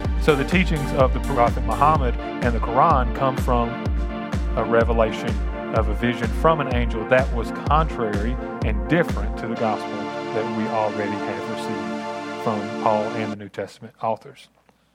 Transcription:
Already playing: G3 A#3 D4
0.05 G1 A#3 D4 G4 D5 G5, kick
0.17 snare
0.28 G1 A#3 D4 G4 D5 G5, open hi-hat
0.52 G1 A#3 D4 G4 D5 G5, kick, snare
0.76 G1 A#3 D4 G4 D5 G5, open hi-hat
1.00 G1 A#3 D4 G4 D5 A#5, kick
1.24 G1 A#3 D4 G4 D5 F5, open hi-hat
1.35 G1 A#3 D4 G4 D5 A5
1.47 G2 A#3 D4 G4 D5 A5, kick, snare
1.71 G1 A#3 D4 G4 D5 A5, open hi-hat
1.95 F3 A3 D4 F4 D5 F5, kick
2.19 A3 D4 F4 D5 F5
2.43 A3 D4 F4 D5 F5, kick, snare
2.67 A3 D4 F4 D5 F5
2.90 A3 D4 F4 D5 A5, kick
3.14 A3 D4 F4 D5 G5
3.38 A3 D4 F4 D5 F5, kick, snare
3.62 A3 D4 F4 D5 F5
3.85 G3 A3 D4 F4 D5 F5, kick
3.98 snare
4.09 A3 D4 F4 D5 F5
4.33 A3 D4 F4 D5 F5, kick, snare
4.57 A3 D4 F4 D5 F5
4.81 A3 D4 F4 D5 A5, kick
5.05 A3 D4 F4 D5 G5
5.28 A3 D4 F4 D5 F5, kick, snare
5.52 A3 D4 F4 D5 F5
5.76 A#3 C4 F4 C5 F5, kick
6.00 A#3 C4 F4 C5 F5
6.24 A#3 C4 F4 C5 F5, kick, snare
6.47 A#3 C4 F4 C5 F5
6.71 A#3 C4 F4 C5 A#5, kick
6.95 A#3 C4 F4 C5 G5
7.19 A#3 C4 F4 C5 F5, kick, snare
7.43 A#3 C4 F4 C5 F5
7.66 A3 A#3 C4 F4 C5 F5, kick
7.78 snare
7.90 A#3 C4 F4 C5 F5
8.14 A#3 C4 F4 C5 F5, kick, snare
8.38 A#3 C4 F4 C5 F5
8.62 A#3 C4 F4 C5 A#5, kick
8.85 A#3 C4 F4 C5 G5
9.09 A#3 C4 F4 C5 F5, kick, snare
9.33 A#3 C4 F4 C5 F5
9.57 D3 A3 D4 F4 A4 D5 F5 A5

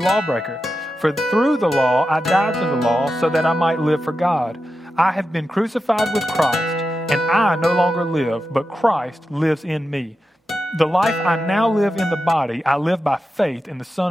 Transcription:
Already playing: E3 B4 C#6
0.00 G#5 B5
0.05 E5 F#5
0.64 C#5
1.17 B4
1.72 B4
2.25 E3 E5
2.54 B3
2.82 E4
3.07 F#4
3.35 B4
5.98 F#5
6.06 F#5
6.15 F#5
6.21 F#5
6.28 F#5
6.35 F#5
6.42 F#5
6.53 E3 E5
7.08 B4
7.64 B4
10.49 F#5
11.03 E3 E5
11.98 F#5
12.29 E5

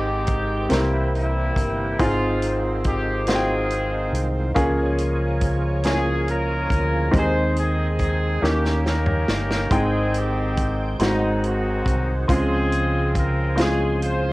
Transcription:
Already playing: G#1 G#2 D#3 G#3 C4 D#4 G4 G5
0.27 kick, closed hi-hat
0.68 C2 C3 E3 A#3 C4 E4 G4 A#4, snare, closed hi-hat
0.73 G3 A#3 E4
1.15 G3 A#3 E4, closed hi-hat
1.56 G1, kick, closed hi-hat
1.98 G#1 G#2 D#3 G#3 C4 D#4 F4 G#4 C5, kick, closed hi-hat
2.42 closed hi-hat
2.84 G4, kick, closed hi-hat
3.27 C4 D#4 F4 F#4 G#4, snare, closed hi-hat
3.35 G5
3.70 closed hi-hat
4.13 C2, closed hi-hat
4.54 C#2 C#3 F3 A#3 C#4 F4 G#4 A#4 C#5, kick, closed hi-hat
4.98 closed hi-hat
5.41 kick, closed hi-hat
5.84 A#3 C#4 F4 G#4, snare, closed hi-hat
6.28 F4 A#4, closed hi-hat
6.70 D2, kick, closed hi-hat
7.11 D#2 D#3 G#3 C4 D#4 G4 G#4 C5 D#5, kick, closed hi-hat
7.15 D#4 G#4 C5
7.56 C4 D#4 G#4, closed hi-hat
7.99 kick, closed hi-hat
8.40 D#2 D#3 A#3 C#4 D#4 F#4 G4 A#4 C#5, snare
8.48 G4
8.65 snare
8.86 C#4 G4 A#4, snare
9.06 mid tom
9.29 G1, snare
9.51 snare
9.69 G#1 G#2 D#3 G#3 C4 D#4 C5 G5, kick, closed hi-hat
9.74 D#4 G#4
10.14 G4, closed hi-hat
10.57 kick, closed hi-hat
10.99 G#1 G#2 D#3 F#3 G#3 C4 D#4 F#4, snare, closed hi-hat
11.04 D#4
11.44 C4 D#4 F#4, closed hi-hat
11.86 C2, kick, closed hi-hat
12.27 C#2 C#3 F3 G#3 C4 F4 G#4 C5, kick, closed hi-hat
12.33 G#4
12.72 closed hi-hat
13.15 A#4, kick, closed hi-hat
13.55 G#3 C4 C#4 F4, closed hi-hat
13.60 G#4, snare
14.01 F4 G#4 C5, closed hi-hat

